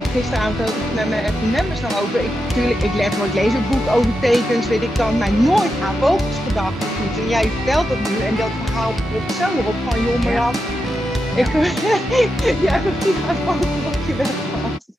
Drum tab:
CC |x-x-x-x-|x-x-x-x-|x-x-x-x-|x-x-x-x-|
SD |--o---o-|--o---o-|--o---o-|--o---o-|
BD |oo--oo--|oo--oo--|oo--oo--|oo--oo--|

CC |x-x-x-x-|x-x-x-x-|
SD |--o---o-|--o---o-|
BD |oo--oo--|oo--oo--|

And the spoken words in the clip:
Gisteravond had ik met mijn happy members daarover. Ik, tuurlijk, ik let wel, ik lees het boek over tekens, weet ik dan, maar nooit aan vogels gedacht of iets. En jij vertelt dat nu en dat verhaal popt zo op van, joh, Marjan, ja. Ik, je ja. hebt een gigavogel op je weg gehad.